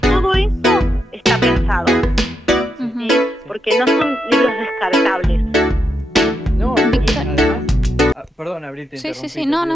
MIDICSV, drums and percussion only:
0, 0, Header, 1, 2, 480
1, 0, Start_track
1, 0, Tempo, 612245
1, 267, Time_signature, 4, 2, 24, 8
1, 6369, End_track
2, 0, Start_track
2, 0, Title_t, "Drums"
2, 27, Note_on_c, 9, 36, 95
2, 106, Note_off_c, 9, 36, 0
2, 267, Note_on_c, 9, 36, 109
2, 345, Note_off_c, 9, 36, 0
2, 633, Note_on_c, 9, 36, 86
2, 711, Note_off_c, 9, 36, 0
2, 987, Note_on_c, 9, 38, 116
2, 991, Note_on_c, 9, 37, 92
2, 1065, Note_off_c, 9, 38, 0
2, 1069, Note_off_c, 9, 37, 0
2, 1226, Note_on_c, 9, 36, 93
2, 1305, Note_off_c, 9, 36, 0
2, 1594, Note_on_c, 9, 36, 99
2, 1594, Note_on_c, 9, 37, 92
2, 1672, Note_off_c, 9, 36, 0
2, 1673, Note_off_c, 9, 37, 0
2, 1707, Note_on_c, 9, 38, 115
2, 1711, Note_on_c, 9, 37, 91
2, 1785, Note_off_c, 9, 38, 0
2, 1789, Note_off_c, 9, 37, 0
2, 4107, Note_on_c, 9, 36, 113
2, 4186, Note_off_c, 9, 36, 0
2, 4473, Note_on_c, 9, 36, 83
2, 4552, Note_off_c, 9, 36, 0
2, 4827, Note_on_c, 9, 38, 115
2, 4831, Note_on_c, 9, 37, 93
2, 4906, Note_off_c, 9, 38, 0
2, 4909, Note_off_c, 9, 37, 0
2, 5067, Note_on_c, 9, 36, 98
2, 5145, Note_off_c, 9, 36, 0
2, 5434, Note_on_c, 9, 36, 99
2, 5435, Note_on_c, 9, 37, 91
2, 5513, Note_off_c, 9, 36, 0
2, 5513, Note_off_c, 9, 37, 0
2, 5548, Note_on_c, 9, 38, 116
2, 5551, Note_on_c, 9, 37, 90
2, 5626, Note_off_c, 9, 38, 0
2, 5630, Note_off_c, 9, 37, 0
2, 6028, Note_on_c, 9, 36, 113
2, 6028, Note_on_c, 9, 42, 73
2, 6106, Note_off_c, 9, 36, 0
2, 6106, Note_off_c, 9, 42, 0
2, 6154, Note_on_c, 9, 42, 53
2, 6233, Note_off_c, 9, 42, 0
2, 6267, Note_on_c, 9, 42, 75
2, 6346, Note_off_c, 9, 42, 0
2, 6369, End_track
0, 0, End_of_file